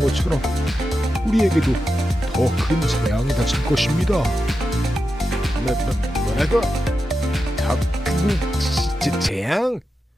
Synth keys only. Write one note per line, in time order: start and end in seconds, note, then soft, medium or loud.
0.00 0.11 C4 medium
0.00 0.11 D4 medium
0.00 0.11 F4 medium
0.00 0.12 A4 medium
0.44 0.66 C4 medium
0.44 0.66 D4 medium
0.44 0.66 F4 medium
0.44 0.66 A4 medium
0.80 1.01 C4 medium
0.80 1.01 D4 medium
0.80 1.01 F4 medium
0.80 1.02 A4 loud
1.15 1.37 C4 medium
1.15 1.37 D#4 medium
1.15 1.37 F4 medium
1.15 1.37 A#4 medium
1.51 2.02 C4 medium
1.51 2.02 D#4 medium
1.51 2.02 F4 medium
1.51 2.02 A#4 medium
2.34 2.56 C4 medium
2.34 2.56 D#4 medium
2.34 2.56 F4 medium
2.34 2.56 A4 medium
2.70 2.82 C4 medium
2.70 2.82 D#4 medium
2.70 2.81 F4 medium
2.70 2.82 A#4 loud
2.82 3.30 A#3 loud
2.82 3.30 D4 medium
2.82 3.30 F4 medium
2.82 3.30 A4 loud
3.41 3.92 A#3 medium
3.41 3.92 D4 medium
3.41 3.92 F4 medium
3.41 3.92 A4 medium
4.25 4.47 A#3 medium
4.25 4.47 D4 medium
4.25 4.47 F4 medium
4.25 4.47 G4 medium
4.60 4.82 A#3 loud
4.60 4.82 D4 medium
4.60 4.82 F4 medium
4.60 4.82 A4 loud
4.96 5.18 A#3 medium
4.96 5.18 D4 medium
4.96 5.18 F4 medium
4.96 5.18 G4 medium
5.32 5.83 A#3 medium
5.32 5.83 D4 medium
5.32 5.83 F4 medium
5.32 5.83 G4 medium
6.15 6.37 A#3 medium
6.15 6.37 D4 medium
6.15 6.37 F4 medium
6.15 6.37 G4 medium
6.51 6.73 A#3 medium
6.51 6.73 D4 medium
6.51 6.73 F4 medium
6.51 6.73 G4 medium
6.87 7.08 C4 medium
6.87 7.08 D4 medium
6.87 7.09 F4 medium
6.87 7.09 A4 medium
7.22 7.73 C4 medium
7.22 7.73 D4 medium
7.22 7.73 F4 medium
7.22 7.73 A4 medium
8.06 8.27 C4 medium
8.06 8.28 D4 medium
8.06 8.28 F4 medium
8.06 8.28 A4 medium
8.41 8.63 C4 medium
8.41 8.63 D4 medium
8.41 8.63 F4 medium
8.41 8.63 A4 loud
8.77 8.99 C4 medium
8.77 8.99 D#4 medium
8.77 8.99 F4 medium
8.77 8.99 A#4 medium
9.13 9.29 C4 medium
9.13 9.29 D#4 medium
9.13 9.29 F4 medium
9.13 9.29 A#4 medium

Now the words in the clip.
것처럼 우리에게도 더큰 재앙이 닥칠 것입니다. 뭐, 뭐 뭐라고? 더큰 재앙?